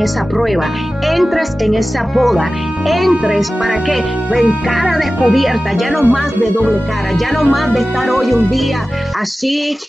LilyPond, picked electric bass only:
\new Staff \with { instrumentName = "Picked electric bass" } { \clef bass \time 4/4 \key ees \minor \tempo 4 = 105 aes,,8. ces,16 bes,,8 aes,,8 r8 aes,,8 ces,8 des,8 | ees,8. ges,16 f,8 ees,8 r8 ees,8 ces,8 des,8 | ees,8. ges,16 f,8 ees,8 r8 ees,8 r8 aes,,8~ | aes,,8. aes,,16 ces,8 bes,,8 r8 aes,,8 aes,,8 f,,8 | }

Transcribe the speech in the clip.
esa prueba, entres en esa poda, entres para qué? En cara descubierta, ya no más de doble cara, ya no más de estar hoy un día así,